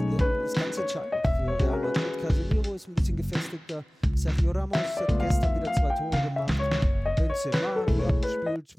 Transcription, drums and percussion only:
0.19 kick medium
0.19 closed hi-hat medium
0.55 snare loud
0.55 closed hi-hat medium
0.90 closed hi-hat medium
1.25 kick loud
1.25 closed hi-hat medium
1.59 kick medium
1.59 closed hi-hat medium
1.94 snare loud
1.94 closed hi-hat medium
2.30 kick medium
2.30 open hi-hat soft
2.51 kick medium
2.64 closed hi-hat medium
2.97 kick medium
2.97 closed hi-hat medium
3.33 snare loud
3.33 closed hi-hat medium
3.69 closed hi-hat medium
4.04 kick loud
4.04 closed hi-hat medium
4.28 snare soft
4.38 kick medium
4.38 closed hi-hat medium
4.73 snare loud
4.73 closed hi-hat medium
5.09 kick medium
5.09 closed hi-hat medium
5.30 kick medium
5.43 kick medium
5.43 closed hi-hat medium
5.65 closed hi-hat soft
5.77 kick loud
5.77 closed hi-hat medium
6.12 snare medium
6.12 closed hi-hat medium
6.48 snare medium
6.48 closed hi-hat medium
6.71 snare medium
6.82 kick loud
6.82 closed hi-hat medium
7.17 kick medium
7.17 closed hi-hat medium
7.52 snare loud
7.52 closed hi-hat medium
7.88 kick medium
7.88 open hi-hat medium
8.09 kick medium
8.23 closed hi-hat medium

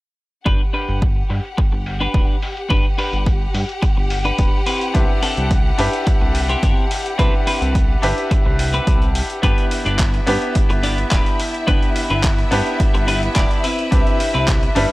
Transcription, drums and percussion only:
0.46 kick loud
0.46 closed hi-hat medium
0.74 open hi-hat medium
0.89 closed hi-hat soft
1.02 kick loud
1.02 closed hi-hat medium
1.30 open hi-hat medium
1.45 closed hi-hat soft
1.58 kick loud
1.58 closed hi-hat medium
1.86 open hi-hat medium
2.01 closed hi-hat soft
2.14 kick loud
2.14 closed hi-hat medium
2.42 open hi-hat medium
2.57 closed hi-hat soft
2.70 kick loud
2.70 closed hi-hat medium
2.98 open hi-hat loud
3.13 closed hi-hat soft
3.26 kick loud
3.26 closed hi-hat medium
3.55 open hi-hat medium
3.69 closed hi-hat soft
3.82 kick loud
3.82 closed hi-hat medium
4.10 open hi-hat medium
4.25 closed hi-hat soft
4.38 kick loud
4.38 closed hi-hat medium
4.66 open hi-hat medium
4.81 closed hi-hat soft
4.95 kick loud
4.95 closed hi-hat medium
5.23 open hi-hat loud
5.37 closed hi-hat soft
5.51 kick loud
5.51 closed hi-hat medium
5.79 open hi-hat medium
5.93 closed hi-hat soft
6.07 kick loud
6.07 closed hi-hat medium
6.35 open hi-hat loud
6.50 closed hi-hat soft
6.63 kick loud
6.63 closed hi-hat medium
6.91 open hi-hat medium
7.06 closed hi-hat soft
7.19 kick loud
7.19 closed hi-hat medium
7.47 open hi-hat loud
7.62 closed hi-hat soft
7.75 kick loud
7.75 closed hi-hat medium
8.03 open hi-hat medium
8.18 closed hi-hat soft
8.31 kick loud
8.31 closed hi-hat medium
8.59 open hi-hat loud
8.74 closed hi-hat soft
8.87 kick loud
8.87 closed hi-hat medium
9.02 closed hi-hat soft
9.15 open hi-hat medium
9.30 closed hi-hat soft
9.43 kick loud
9.43 closed hi-hat medium
9.58 closed hi-hat soft
9.71 open hi-hat loud
9.86 closed hi-hat soft
9.99 kick loud
9.99 clap loud
9.99 closed hi-hat medium
10.14 closed hi-hat soft
10.27 open hi-hat medium
10.42 closed hi-hat soft
10.55 kick loud
10.55 closed hi-hat medium
10.70 closed hi-hat soft
10.83 open hi-hat medium
10.98 closed hi-hat soft
11.11 kick loud
11.11 clap loud
11.11 closed hi-hat medium
11.26 closed hi-hat soft
11.40 open hi-hat medium
11.54 closed hi-hat soft
11.68 kick loud
11.68 closed hi-hat medium
11.83 closed hi-hat soft
11.96 open hi-hat loud
12.10 closed hi-hat soft
12.23 kick loud
12.23 clap loud
12.23 closed hi-hat medium
12.39 closed hi-hat soft
12.52 open hi-hat medium
12.67 closed hi-hat soft
12.80 kick loud
12.80 closed hi-hat medium
12.95 closed hi-hat soft
13.08 open hi-hat loud
13.23 closed hi-hat soft
13.36 kick loud
13.36 clap loud
13.36 closed hi-hat medium
13.51 closed hi-hat soft
13.64 open hi-hat medium
13.79 closed hi-hat soft
13.92 kick loud
13.92 closed hi-hat medium
14.07 closed hi-hat soft
14.20 open hi-hat loud
14.35 closed hi-hat soft
14.48 kick loud
14.48 clap loud
14.48 closed hi-hat medium
14.63 closed hi-hat soft
14.76 open hi-hat medium

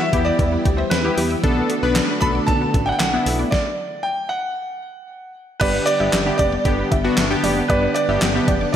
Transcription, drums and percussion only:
0.13 kick medium
0.13 closed hi-hat medium
0.39 kick medium
0.39 closed hi-hat medium
0.66 kick medium
0.66 closed hi-hat medium
0.91 snare loud
0.91 closed hi-hat medium
1.18 open hi-hat medium
1.44 kick loud
1.44 closed hi-hat medium
1.70 closed hi-hat medium
1.96 snare loud
1.96 clap loud
1.96 closed hi-hat medium
2.22 kick medium
2.22 closed hi-hat medium
2.48 kick medium
2.48 closed hi-hat medium
2.74 kick medium
2.74 closed hi-hat medium
3.00 snare loud
3.00 clap medium
3.00 closed hi-hat medium
3.26 open hi-hat medium
3.52 kick loud
3.52 snare medium
5.61 kick loud
5.61 closed hi-hat medium
5.61 crash loud
5.87 closed hi-hat medium
6.13 snare loud
6.13 clap loud
6.13 closed hi-hat medium
6.39 kick medium
6.39 closed hi-hat medium
6.65 kick medium
6.65 closed hi-hat medium
6.92 kick loud
6.92 closed hi-hat medium
7.17 snare loud
7.17 clap medium
7.17 closed hi-hat medium
7.44 open hi-hat medium
7.70 kick loud
7.70 closed hi-hat medium
7.96 closed hi-hat medium
8.22 snare loud
8.22 clap loud
8.22 closed hi-hat medium
8.48 kick medium
8.48 closed hi-hat medium

